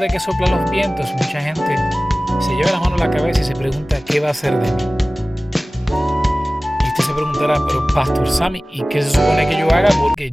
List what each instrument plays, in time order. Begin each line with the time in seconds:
Already playing: upright piano F3 A#3 C4 D4 A4, flute F5
0.09 muted fingered electric bass stroke, kick, closed hi-hat
0.14 flute A5
0.31 fingered electric bass C2, closed hi-hat
0.46 fingered electric bass B1, upright piano F#3 B3 C#4, kick, closed hi-hat
0.50 upright piano D4 A4
0.67 closed hi-hat
0.83 closed hi-hat
0.87 flute G5
1.02 snare, closed hi-hat
1.18 snare, closed hi-hat
1.40 closed hi-hat
1.55 upright piano F#3 B3 C#4 D4 A4, flute A5, muted fingered electric bass stroke, closed hi-hat
1.77 fingered electric bass A1, closed hi-hat
1.91 flute B5, closed hi-hat
2.11 kick, closed hi-hat
2.27 fingered electric bass B1, upright piano F#3 B3 C#4 D4 B4, closed hi-hat
2.48 closed hi-hat
2.63 snare, closed hi-hat
2.83 fingered electric bass C#2, kick, closed hi-hat
2.98 fingered electric bass A1, upright piano G3 B3 C#4, kick, closed hi-hat
3.03 upright piano E4 F#4
3.18 closed hi-hat
3.35 kick, closed hi-hat
3.55 closed hi-hat
3.72 closed hi-hat
3.91 kick, snare, closed hi-hat
4.07 snare, closed hi-hat
4.28 closed hi-hat
4.44 upright piano G3 B3 C#4 E4 F#4, muted fingered electric bass stroke, closed hi-hat
4.64 fingered electric bass B1, snare, closed hi-hat
4.79 closed hi-hat
5.00 kick, closed hi-hat
5.16 fingered electric bass A1, closed hi-hat
5.37 closed hi-hat
5.53 snare, closed hi-hat
5.73 fingered electric bass B1, closed hi-hat
5.87 fingered electric bass D2, upright piano A3 C#4 D4 E4, kick, open hi-hat
5.92 upright piano F#4, flute B5
6.09 closed hi-hat
6.24 kick, closed hi-hat
6.45 closed hi-hat
6.62 flute A5, closed hi-hat
6.80 kick, snare, closed hi-hat
6.96 flute D6, snare, closed hi-hat
7.18 closed hi-hat
7.33 upright piano A3 C#4 D4 E4 F#4, muted fingered electric bass stroke, closed hi-hat
7.55 fingered electric bass D2, closed hi-hat
7.70 closed hi-hat
7.89 kick, closed hi-hat
8.05 fingered electric bass C#2, upright piano A3 C#4 D4 E4 F#4, closed hi-hat
8.26 closed hi-hat
8.78 upright piano A3 C#4 D#4 F4 G#4
9.14 fingered electric bass G1, upright piano G3 B3 D4 F#4 A4, tonewheel organ G3 D4 A4 B4, flute F#5, kick, crash
9.35 ride
9.52 flute G5, ride
9.70 fingered electric bass A1, upright piano G3 B3 D4 F#4 B4, kick, ride
9.86 fingered electric bass C#2, tonewheel organ C#3 A#3 D#4 F4, flute A#5, snare, ride
10.08 ride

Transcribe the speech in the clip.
de que soplan los vientos, mucha gente se lleva la mano a la cabeza y se pregunta, ¿qué va a hacer de mí? Y usted se preguntará, pero Pastor Sammy, ¿y qué se supone que yo haga? Porque